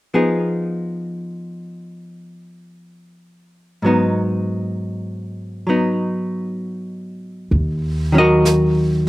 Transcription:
0.14 3.82 F3 soft
0.14 3.82 B3 soft
0.14 3.83 D#4 soft
0.14 3.83 G#4 soft
3.82 7.52 G#2 soft
3.82 5.66 F#3 soft
3.82 5.68 B3 soft
3.87 5.69 D#4 soft
5.67 7.52 F#3 soft
5.67 7.53 B3 soft
5.67 7.54 D#4 soft
7.51 9.09 D#2 medium
7.51 brush sweep soft
8.12 9.09 D#3 soft
8.12 9.09 F#3 soft
8.12 8.19 C#4 soft
8.18 9.09 F#4 soft
8.18 9.09 A#4 soft
8.18 9.09 D#5 medium
8.45 brush sweep soft
8.45 snare soft
8.45 hi-hat pedal soft

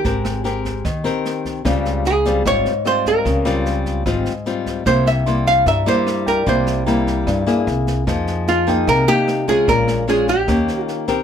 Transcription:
0.00 0.42 G4 medium
0.05 0.81 G#1 loud
0.05 0.83 G#3 medium
0.05 0.41 C4 medium
0.05 0.42 G4 medium
0.05 0.42 A#4 medium
0.05 kick medium
0.05 snare soft
0.25 cross-stick medium
0.25 snare soft
0.44 0.84 C4 medium
0.44 0.85 G4 medium
0.44 0.85 A#4 medium
0.44 snare soft
0.65 kick soft
0.65 snare soft
0.85 1.03 D#2 medium
0.85 1.63 D#3 medium
0.85 kick medium
0.85 cross-stick medium
0.85 snare soft
1.04 1.61 C4 medium
1.04 1.62 G4 medium
1.04 1.62 A#4 medium
1.04 snare soft
1.25 snare soft
1.45 kick soft
1.45 snare soft
1.65 2.41 C#2 loud
1.65 2.43 C#3 medium
1.65 2.05 G3 medium
1.65 2.05 C4 medium
1.65 2.05 F4 medium
1.65 kick medium
1.65 cross-stick medium
1.65 snare soft
1.85 snare soft
2.05 2.43 G#4 medium
2.05 snare soft
2.25 2.42 G3 medium
2.25 2.42 C4 medium
2.25 2.43 F4 medium
2.25 kick soft
2.25 snare soft
2.46 2.64 G#1 medium
2.46 3.24 G#2 medium
2.46 2.71 G3 medium
2.46 2.71 C4 soft
2.46 2.72 F4 medium
2.46 2.87 C#5 loud
2.46 kick medium
2.46 cross-stick medium
2.46 snare soft
2.66 snare soft
2.85 3.42 G3 soft
2.85 3.42 C4 soft
2.85 3.43 F4 medium
2.85 3.05 C5 medium
2.85 cross-stick medium
2.85 snare soft
3.06 3.63 A#4 medium
3.06 kick soft
3.06 snare soft
3.25 4.02 C#2 loud
3.25 4.04 C#3 medium
3.25 kick medium
3.25 snare soft
3.45 4.02 G3 medium
3.45 4.02 C4 medium
3.45 4.03 F4 medium
3.45 cross-stick medium
3.45 snare soft
3.66 snare soft
3.86 kick soft
3.86 snare soft
4.06 4.25 G#1 medium
4.06 4.84 G#2 medium
4.06 4.32 G3 medium
4.06 4.32 C4 medium
4.06 4.32 F4 medium
4.06 kick medium
4.06 cross-stick medium
4.06 snare soft
4.26 snare soft
4.46 4.83 G3 soft
4.46 4.83 C4 soft
4.46 4.83 F4 soft
4.46 snare soft
4.66 kick soft
4.66 snare soft
4.86 5.62 C2 medium
4.86 5.64 C3 medium
4.86 5.23 G3 medium
4.86 5.23 A#3 medium
4.86 5.23 E4 medium
4.86 5.07 C5 medium
4.86 kick medium
4.86 cross-stick medium
4.86 snare soft
5.06 5.47 E5 medium
5.06 snare soft
5.26 5.83 G3 medium
5.26 5.83 A#3 medium
5.26 5.84 E4 medium
5.26 6.10 C6 soft
5.26 snare soft
5.46 5.68 F5 loud
5.46 kick soft
5.46 snare soft
5.66 6.45 G2 medium
5.66 5.85 G2 medium
5.66 5.88 E5 loud
5.66 6.51 A#5 soft
5.66 kick medium
5.66 cross-stick medium
5.66 snare soft
5.86 6.43 G3 medium
5.86 6.43 A#3 medium
5.86 6.44 E4 medium
5.86 6.28 C5 medium
5.86 snare soft
6.07 cross-stick medium
6.07 snare soft
6.26 6.46 A#4 medium
6.26 7.10 G5 medium
6.26 kick soft
6.26 snare soft
6.46 7.23 C2 loud
6.46 7.25 C3 medium
6.46 6.83 G3 medium
6.46 6.83 A#3 medium
6.46 6.84 E4 medium
6.46 7.24 C5 medium
6.46 kick medium
6.46 snare soft
6.67 cross-stick medium
6.67 snare soft
6.86 7.44 G3 medium
6.86 7.44 A#3 medium
6.86 7.44 E4 medium
6.86 7.71 A#5 soft
6.86 snare soft
7.07 kick soft
7.07 snare soft
7.27 7.65 G2 medium
7.27 7.46 G2 medium
7.27 kick medium
7.27 cross-stick medium
7.27 snare soft
7.46 8.04 A#3 medium
7.46 8.04 E4 medium
7.46 8.04 G#4 medium
7.46 snare soft
7.67 8.04 C2 loud
7.67 snare soft
7.87 kick soft
7.87 snare soft
8.07 8.83 F2 loud
8.07 8.85 F3 medium
8.07 8.64 A#3 medium
8.07 8.64 D#4 medium
8.07 8.65 G#4 medium
8.07 kick medium
8.07 cross-stick medium
8.07 snare soft
8.27 snare soft
8.47 8.85 F4 medium
8.47 snare soft
8.67 9.04 A#3 medium
8.67 9.04 D#4 medium
8.67 9.04 G#4 medium
8.67 9.51 G5 medium
8.67 kick soft
8.67 snare soft
8.87 9.06 C2 medium
8.87 9.66 C3 medium
8.87 9.09 A#4 loud
8.87 kick medium
8.87 cross-stick medium
8.87 snare soft
9.08 9.44 A#3 medium
9.08 9.45 D#4 medium
9.08 9.49 G4 loud
9.08 snare soft
9.28 cross-stick medium
9.28 snare soft
9.48 10.05 G#3 medium
9.48 10.05 C#4 medium
9.48 10.05 F4 medium
9.48 9.69 G#4 medium
9.48 kick soft
9.48 snare soft
9.67 10.44 A#1 loud
9.67 10.46 A#2 medium
9.67 10.06 A#4 medium
9.67 kick medium
9.67 snare soft
9.88 cross-stick medium
9.88 snare soft
10.08 10.33 G#3 medium
10.08 10.34 C#4 medium
10.08 10.34 F4 medium
10.08 10.29 G#4 medium
10.08 snare soft
10.28 10.84 G4 medium
10.28 kick soft
10.28 snare soft
10.47 10.67 D#2 medium
10.47 11.24 D#3 medium
10.47 11.05 A#3 medium
10.47 11.05 C#4 medium
10.47 11.05 G4 medium
10.47 11.24 G5 soft
10.47 kick medium
10.47 cross-stick medium
10.47 snare soft
10.68 snare soft
10.84 11.05 F4 medium
10.84 snare soft
11.08 11.24 C4 medium
11.08 11.24 G4 medium
11.08 11.24 A#4 medium
11.08 kick soft
11.08 snare soft

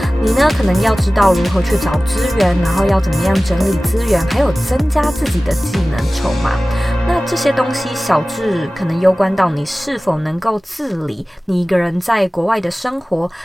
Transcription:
0.00 5.71 C#3 medium
0.00 5.71 A#3 medium
0.00 1.20 A#3 medium
0.00 1.20 C#4 medium
0.00 1.20 F4 medium
0.00 5.71 C5 medium
0.00 1.20 C5 loud
0.00 kick loud
0.00 closed hi-hat medium
0.00 shaker medium
0.27 0.35 A#1 medium
0.27 open hi-hat loud
0.27 shaker medium
0.40 0.47 A#1 medium
0.40 closed hi-hat medium
0.51 kick loud
0.51 snare loud
0.51 closed hi-hat medium
0.51 shaker medium
0.63 closed hi-hat soft
0.63 high conga medium
0.75 0.83 A#2 loud
0.75 open hi-hat loud
0.75 shaker medium
0.87 0.95 C#2 medium
0.87 closed hi-hat medium
0.98 kick loud
0.98 closed hi-hat medium
0.98 shaker medium
1.22 1.30 A#1 medium
1.22 1.91 A#3 medium
1.22 1.91 C#4 medium
1.22 1.91 F4 medium
1.22 1.91 A#4 medium
1.22 open hi-hat loud
1.22 high conga medium
1.22 shaker medium
1.35 1.42 A#1 medium
1.35 snare soft
1.35 closed hi-hat medium
1.46 kick loud
1.46 snare loud
1.46 closed hi-hat soft
1.46 shaker medium
1.70 1.78 A#1 medium
1.70 open hi-hat loud
1.70 shaker medium
1.82 1.90 A#1 medium
1.82 closed hi-hat medium
1.82 high conga medium
1.94 3.58 A#3 medium
1.94 3.58 C#4 medium
1.94 3.58 F4 medium
1.94 3.58 C5 medium
1.94 kick loud
1.94 closed hi-hat soft
2.18 2.26 A#1 medium
2.18 open hi-hat loud
2.30 2.37 A#1 medium
2.30 closed hi-hat medium
2.41 kick loud
2.41 snare loud
2.41 closed hi-hat soft
2.54 high conga medium
2.65 2.73 A#1 medium
2.65 open hi-hat loud
2.78 2.85 A#1 medium
2.78 closed hi-hat medium
2.89 kick loud
2.89 closed hi-hat soft
3.13 3.21 A#2 medium
3.13 open hi-hat loud
3.13 high conga medium
3.25 3.33 D#2 medium
3.25 closed hi-hat medium
3.36 kick loud
3.36 snare loud
3.36 closed hi-hat soft
3.60 3.68 C#2 medium
3.60 3.81 A#3 medium
3.60 3.81 C#4 medium
3.60 3.81 F4 medium
3.60 3.81 D#5 medium
3.60 open hi-hat loud
3.73 3.80 C#2 medium
3.73 closed hi-hat medium
3.73 high conga medium
3.84 5.00 A#3 medium
3.84 5.00 C#4 medium
3.84 5.00 F4 medium
3.84 5.00 C5 medium
3.84 kick loud
3.84 closed hi-hat soft
3.97 open hi-hat medium
4.08 4.16 A#1 medium
4.08 open hi-hat loud
4.20 4.28 A#1 medium
4.20 closed hi-hat medium
4.32 kick loud
4.32 snare loud
4.32 closed hi-hat soft
4.44 high conga medium
4.56 4.64 A#2 medium
4.56 open hi-hat loud
4.68 4.75 C#2 medium
4.68 closed hi-hat medium
4.79 kick loud
4.79 closed hi-hat soft
5.03 5.11 A#1 medium
5.03 5.72 A#3 medium
5.03 5.72 C#4 medium
5.03 5.72 F4 medium
5.03 5.72 A#4 medium
5.03 open hi-hat loud
5.03 high conga medium
5.16 5.23 A#1 medium
5.16 closed hi-hat medium
5.27 kick loud
5.27 snare loud
5.27 closed hi-hat soft
5.51 5.65 A#1 medium
5.51 open hi-hat loud
5.63 5.71 A#2 medium
5.63 closed hi-hat medium
5.63 high conga medium
5.75 5.88 A#1 medium
5.75 10.05 A#2 medium
5.75 5.88 A#3 medium
5.75 10.06 A#3 medium
5.75 5.88 C#4 medium
5.75 10.05 C#4 medium
5.75 5.88 F4 medium
5.75 5.88 C5 medium
5.75 10.05 C5 medium
5.75 kick loud
5.75 snare medium
5.98 7.14 A#1 medium
5.98 10.29 A#3 medium
5.98 10.29 C#4 medium
5.98 10.29 F4 medium
5.98 10.29 C5 medium
5.98 kick loud
5.98 crash medium

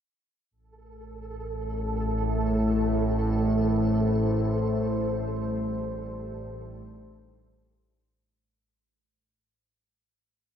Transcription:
0.51 8.49 A1 medium
0.51 8.48 A2 medium
0.51 4.46 A3 medium
0.51 8.41 A4 medium
1.34 4.45 E4 medium
2.29 8.39 C5 medium
4.42 8.37 G3 medium
6.10 8.38 D#4 medium

